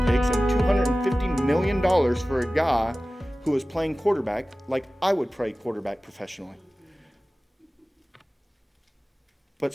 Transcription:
Already playing: detuned saw bass E1, grand piano B3 G#4 B4
0.07 grand piano B3, kick
0.33 detuned saw bass G#1, grand piano G#4, closed hi-hat
0.59 grand piano B3, kick
0.85 grand piano B4, closed hi-hat
1.12 detuned saw bass E1, grand piano B3, kick
1.38 detuned saw bass E2, grand piano G#4, closed hi-hat
1.64 grand piano B3, kick
1.90 grand piano B4, closed hi-hat
2.16 grand piano B3, kick
2.42 grand piano G#4, closed hi-hat
2.68 grand piano B3, kick
2.94 grand piano B4, closed hi-hat
3.20 detuned saw bass F#1, grand piano C#4, kick
3.46 detuned saw bass F#2, grand piano G#4, closed hi-hat
3.73 grand piano C#4, kick
3.99 grand piano A4, closed hi-hat
4.25 grand piano C#4, kick
4.51 grand piano G#4, closed hi-hat
4.77 grand piano C#4, kick
5.03 grand piano A4, closed hi-hat
5.29 detuned saw bass F#1, grand piano C#4, kick
5.55 detuned saw bass F#2, grand piano G#4, closed hi-hat
5.81 grand piano C#4, kick
6.07 grand piano A4, closed hi-hat
6.33 grand piano C#4, kick
6.59 grand piano G#4, closed hi-hat
6.86 detuned saw bass A1, grand piano C#5, kick
7.12 grand piano A4, closed hi-hat

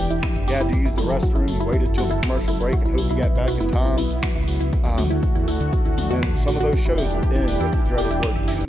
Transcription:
Already playing: analog synth pad E3 D4 G4
0.10 detuned saw bass E1, synth pluck E4, closed hi-hat, shaker
0.23 synth pluck E4, finger snap, kick, closed hi-hat, mid tom, shaker
0.36 detuned saw bass F#1, closed hi-hat
0.48 detuned saw bass F#1, synth pluck G4, open hi-hat, shaker
0.60 detuned saw bass F#1, synth pluck E4, closed hi-hat, shaker
0.73 analog synth pad F#3 E4 A4, kick, closed hi-hat, shaker
0.85 detuned saw bass F#1, synth pluck E4, closed hi-hat
0.98 detuned saw bass F#1, synth pluck E4, mid tom, open hi-hat, shaker
1.11 detuned saw bass F#1, closed hi-hat, shaker
1.23 synth pluck F#4, kick, closed hi-hat, shaker
1.35 detuned saw bass G1, synth pluck E4, closed hi-hat
1.48 detuned saw bass F#1, open hi-hat, shaker
1.60 detuned saw bass F#1, synth pluck E4, closed hi-hat, shaker
1.73 synth pluck E4, kick, closed hi-hat, shaker
1.85 detuned saw bass F#1, closed hi-hat
1.98 detuned saw bass F#1, synth pluck F#4, mid tom, open hi-hat, shaker
2.10 detuned saw bass F#1, synth pluck E4, closed hi-hat, shaker
2.23 finger snap, kick, closed hi-hat, shaker
2.35 detuned saw bass F#1, synth pluck E4, closed hi-hat
2.48 detuned saw bass F#1, synth pluck E4, open hi-hat, shaker
2.60 detuned saw bass F#1, closed hi-hat, shaker
2.73 analog synth pad B3, synth pluck F#4, kick, closed hi-hat, shaker
2.85 detuned saw bass B1, synth pluck E4, closed hi-hat
2.98 detuned saw bass B1, open hi-hat, shaker
3.10 detuned saw bass B1, synth pluck E4, closed hi-hat, shaker
3.22 synth pluck E4, kick, closed hi-hat, shaker
3.35 detuned saw bass B1, closed hi-hat
3.48 detuned saw bass B1, synth pluck F#4, open hi-hat, shaker
3.60 detuned saw bass F#1, synth pluck E4, closed hi-hat, shaker
3.73 kick, closed hi-hat, shaker
3.85 detuned saw bass B1, synth pluck E4, closed hi-hat
3.98 detuned saw bass B1, synth pluck E4, open hi-hat, shaker
4.10 detuned saw bass B1, closed hi-hat, shaker
4.23 synth pluck F#4, finger snap, kick, closed hi-hat, mid tom, shaker
4.35 detuned saw bass C#2, synth pluck E4, closed hi-hat
4.48 detuned saw bass C#2, open hi-hat, shaker
4.60 detuned saw bass C#2, synth pluck E4, closed hi-hat, shaker
4.73 analog synth pad D3 A3 F#4, synth pluck E4, kick, closed hi-hat, shaker
4.85 detuned saw bass D2, closed hi-hat
4.98 detuned saw bass D2, synth pluck F#4, mid tom, open hi-hat, shaker
5.10 detuned saw bass D2, synth pluck E4, closed hi-hat, shaker
5.22 kick, closed hi-hat, shaker
5.35 detuned saw bass E2, synth pluck E4, closed hi-hat
5.48 detuned saw bass D2, synth pluck E4, open hi-hat, shaker
5.60 detuned saw bass D2, closed hi-hat, shaker
5.73 synth pluck F#4, kick, closed hi-hat, shaker
5.85 detuned saw bass D2, synth pluck E4, closed hi-hat
5.98 detuned saw bass D2, mid tom, open hi-hat, shaker
6.10 detuned saw bass E2, synth pluck F#4, closed hi-hat, shaker
6.23 synth pluck F#4, finger snap, kick, closed hi-hat, shaker
6.35 detuned saw bass A1, closed hi-hat
6.48 detuned saw bass A1, synth pluck F#4, open hi-hat, shaker
6.60 detuned saw bass A1, synth pluck F#4, closed hi-hat, shaker
6.73 analog synth pad E3 D4 G4, kick, closed hi-hat, shaker
6.85 detuned saw bass E1, synth pluck E4, closed hi-hat
6.98 detuned saw bass E1, synth pluck E4, open hi-hat, shaker
7.10 detuned saw bass E1, closed hi-hat, shaker
7.23 synth pluck G4, kick, closed hi-hat, shaker
7.35 detuned saw bass E1, synth pluck E4, closed hi-hat
7.48 detuned saw bass E1, open hi-hat, shaker
7.60 detuned saw bass E2, synth pluck E4, closed hi-hat, shaker
7.73 synth pluck E4, kick, closed hi-hat, shaker
7.85 detuned saw bass E1, closed hi-hat
7.97 detuned saw bass E1, synth pluck G4, open hi-hat, shaker
8.10 detuned saw bass E1, synth pluck E4, closed hi-hat, shaker
8.23 finger snap, kick, closed hi-hat, mid tom, shaker
8.35 detuned saw bass F#1, synth pluck E4, closed hi-hat
8.48 detuned saw bass F#1, synth pluck E4, open hi-hat, shaker
8.60 detuned saw bass F#1, closed hi-hat, shaker

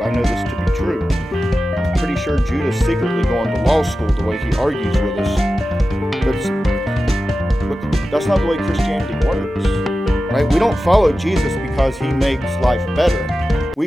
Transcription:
Already playing: clean electric guitar G2 A#3 A4
0.02 picked electric bass A#2, clean electric guitar F4 D#5
0.14 floor tom
0.24 picked electric bass G2, clean electric guitar A4 F5, kick, snare
0.45 clean electric guitar G3 F4 D5, floor tom, mid tom
0.58 picked electric bass F2
0.67 clean electric guitar A#4, kick
0.79 picked electric bass G2, floor tom
0.87 clean electric guitar A4
1.01 picked electric bass E2
1.10 clean electric guitar D3 A4 A#4, kick, snare, floor tom, mid tom
1.21 mid tom
1.32 picked electric bass F2, clean electric guitar F3 G4
1.42 mid tom
1.52 clean electric guitar C5, kick, floor tom
1.57 clean electric guitar G4
1.73 picked electric bass F2, clean electric guitar D#5
1.78 clean electric guitar A#4
1.85 floor tom
1.93 picked electric bass F3, clean electric guitar F5, kick, snare
1.98 clean electric guitar G4
2.16 clean electric guitar D5, floor tom, mid tom
2.29 picked electric bass D#2
2.38 clean electric guitar A#4, kick
2.49 picked electric bass F2, floor tom
2.60 clean electric guitar C3 G4 A4
2.70 picked electric bass A2, clean electric guitar A4
2.81 clean electric guitar D#4 A#4, kick, floor tom
2.91 mid tom
3.03 picked electric bass F3, clean electric guitar F3 G4
3.23 picked electric bass F2, clean electric guitar G4 C5, kick, floor tom
3.44 picked electric bass A#2, clean electric guitar D#5
3.49 clean electric guitar A#4
3.55 floor tom
3.66 picked electric bass F2, clean electric guitar A#3 G4 F5, kick, snare
3.87 clean electric guitar D5, floor tom, mid tom
3.99 picked electric bass D#2
4.09 clean electric guitar A#4, kick
4.19 picked electric bass F2, floor tom
4.30 clean electric guitar C3 A4
4.42 picked electric bass C2
4.51 clean electric guitar D#4 A#4, kick, snare, floor tom, mid tom
4.63 mid tom
4.73 clean electric guitar F3 G4
4.83 picked electric bass F2, mid tom
4.93 clean electric guitar G2 A4 C5, picked electric bass G2, kick, floor tom
5.18 picked electric bass G2, clean electric guitar F4 D#5
5.26 floor tom
5.37 picked electric bass G3, clean electric guitar A4 F5, kick, snare
5.58 clean electric guitar G3 F4 D5, floor tom, mid tom
5.71 picked electric bass F2
5.80 clean electric guitar A#4, kick
5.91 picked electric bass G2, floor tom
6.02 clean electric guitar A4
6.12 picked electric bass C3
6.21 clean electric guitar D3 G4 A#4, kick, floor tom
6.33 clean electric guitar A4, mid tom
6.43 picked electric bass G3, clean electric guitar A#3 G4
6.65 picked electric bass G2, clean electric guitar G2 A4 C5, kick, floor tom
6.86 picked electric bass A#2, clean electric guitar D4 D#5
6.96 clean electric guitar F4, floor tom
7.08 picked electric bass G2, clean electric guitar A4 F5, kick, snare
7.28 clean electric guitar G3 F4 D5, floor tom, mid tom
7.40 picked electric bass F2
7.50 clean electric guitar A#4, kick
7.60 picked electric bass G2, floor tom
7.72 clean electric guitar A4
7.83 picked electric bass D2
7.93 clean electric guitar D3 G4 A#4, kick, snare, floor tom, mid tom
8.03 clean electric guitar A4, mid tom
8.15 clean electric guitar A#3 G4
8.25 picked electric bass G2, mid tom
8.36 picked electric bass G2, clean electric guitar G2 G4 A#4, kick, floor tom
8.58 picked electric bass G2, clean electric guitar F4 D5
8.68 floor tom
8.79 picked electric bass G3, clean electric guitar A#4 F5, kick, snare
9.00 clean electric guitar G3 D4 D5, floor tom, mid tom
9.10 picked electric bass D2, clean electric guitar F4
9.21 clean electric guitar A#4, kick
9.32 picked electric bass G2, floor tom
9.44 clean electric guitar A4
9.56 picked electric bass G2
9.64 clean electric guitar G2 G4 A#4, kick, floor tom
9.75 mid tom
9.85 picked electric bass G3, clean electric guitar D4 G4
10.06 clean electric guitar G2 G3 A#3 F4 A4 A#4, picked electric bass G2, kick, floor tom
10.29 picked electric bass A#2, clean electric guitar F4 D5
10.39 floor tom
10.50 picked electric bass G2, clean electric guitar C5 F5, kick, snare
10.71 clean electric guitar G3 D4 D5, floor tom, mid tom
10.83 picked electric bass F2, clean electric guitar F4
10.94 clean electric guitar A#4, kick
11.04 picked electric bass G2, floor tom
11.14 picked electric bass F2, clean electric guitar A4
11.36 picked electric bass D2, clean electric guitar D3 A4 A#4, kick, snare, floor tom, mid tom
11.46 mid tom
11.56 picked electric bass C2, clean electric guitar A#3 G4, high tom
11.68 floor tom
11.78 picked electric bass C2, clean electric guitar C3 A#4, kick, floor tom
12.00 picked electric bass C3, clean electric guitar D#4 G4
12.11 floor tom
12.20 clean electric guitar A#4, kick, snare, mid tom
12.31 picked electric bass C2, floor tom
12.41 picked electric bass F2, clean electric guitar F3 A4 D5, floor tom
12.63 clean electric guitar A4 C5, kick, floor tom
12.85 picked electric bass F2, clean electric guitar G4 A#4
12.96 floor tom
13.06 picked electric bass F2, clean electric guitar C4 A4 C5, kick, snare
13.19 picked electric bass D#2
13.29 clean electric guitar G4 F5, mid tom
13.39 clean electric guitar A4, floor tom
13.50 picked electric bass D2, clean electric guitar D3 A#4, kick, floor tom
13.54 clean electric guitar A3 A#3 F#4 C5
13.61 floor tom

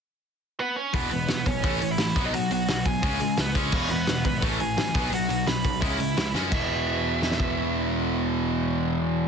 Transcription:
0.60 lead electric guitar B3 B4
0.76 lead electric guitar C#4 C#5
0.93 picked electric bass E1, distorted electric guitar E2 B2 E3, lead electric guitar B3 B4, kick, open hi-hat
1.11 picked electric bass E1, distorted electric guitar E2 B2, lead electric guitar B3 B4, open hi-hat
1.28 picked electric bass E1, distorted electric guitar E2 B2, snare, open hi-hat
1.46 picked electric bass B1, distorted electric guitar E2 B2, lead electric guitar C#4 C#5, kick, open hi-hat
1.64 picked electric bass A1, distorted electric guitar A2 E3 A3, kick, open hi-hat
1.81 picked electric bass A1, distorted electric guitar A2 E3, open hi-hat
1.91 lead electric guitar E4 E5
1.98 picked electric bass A1, distorted electric guitar A2 E3, snare, open hi-hat
2.16 picked electric bass B1, distorted electric guitar B2 F#3 B3, kick, open hi-hat
2.25 lead electric guitar D#4 D#5
2.33 picked electric bass B1, distorted electric guitar B2 F#3, lead electric guitar F#4 F#5, open hi-hat
2.50 picked electric bass B1, distorted electric guitar B2 F#3, lead electric guitar F#4 F#5, open hi-hat
2.68 picked electric bass B1, distorted electric guitar B2 F#3, snare, open hi-hat
2.85 picked electric bass B1, distorted electric guitar B2 F#3, lead electric guitar G#4 G#5, kick, open hi-hat
3.02 picked electric bass C#2, distorted electric guitar C#3 G#3 C#4, kick, open hi-hat
3.20 picked electric bass C#2, distorted electric guitar C#3 G#3, open hi-hat
3.37 picked electric bass C#2, distorted electric guitar C#3 G#3, lead electric guitar B3 B4, snare, open hi-hat
3.55 picked electric bass C#2, distorted electric guitar C#3 G#3 C#4, lead electric guitar C#4 C#5, kick, open hi-hat
3.72 picked electric bass E1, distorted electric guitar E2 B2 E3, kick, crash
3.90 picked electric bass E1, distorted electric guitar E2 B2, lead electric guitar B3 B4, open hi-hat
4.07 picked electric bass E1, distorted electric guitar E2 B2, snare, open hi-hat
4.25 picked electric bass G#1, distorted electric guitar E2 B2, lead electric guitar B3 B4, kick, open hi-hat
4.42 picked electric bass A1, distorted electric guitar A2 E3 A3, lead electric guitar C#4 C#5, kick, open hi-hat
4.60 picked electric bass A1, distorted electric guitar A2 E3, lead electric guitar G#4 G#5, open hi-hat
4.77 picked electric bass A1, distorted electric guitar A2 E3, snare, open hi-hat
4.94 picked electric bass B1, distorted electric guitar B2 F#3 B3, kick, open hi-hat
5.11 picked electric bass B1, distorted electric guitar B2 F#3, lead electric guitar F#4 F#5, open hi-hat
5.29 picked electric bass B1, distorted electric guitar B2 F#3, open hi-hat
5.47 picked electric bass B1, distorted electric guitar B2 F#3, lead electric guitar B4 B5, snare, open hi-hat
5.65 picked electric bass B1, distorted electric guitar B2 F#3, kick, open hi-hat
5.81 picked electric bass C#2, distorted electric guitar C#3 G#3 C#4, lead electric guitar E4 E5, kick, open hi-hat
5.99 picked electric bass C#2, distorted electric guitar C#3 G#3, open hi-hat
6.17 picked electric bass C#2, distorted electric guitar C#3 G#3, snare, open hi-hat
6.34 picked electric bass F#2, distorted electric guitar C#3 G#3 C#4, snare
6.51 picked electric bass E1, distorted electric guitar E2 B2, lead electric guitar E5, kick, crash
6.55 distorted electric guitar E3
7.22 snare
7.31 snare
7.40 kick

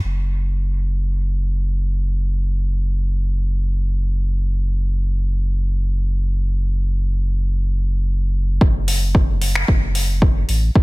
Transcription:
0.04 sub bass F#1
8.61 sub bass F#1, kick
8.88 open hi-hat
9.15 kick
9.42 open hi-hat
9.55 finger snap
9.68 sub bass F#1, kick
9.95 open hi-hat
10.22 kick
10.49 sub bass A1, open hi-hat
10.75 sub bass F#1, kick

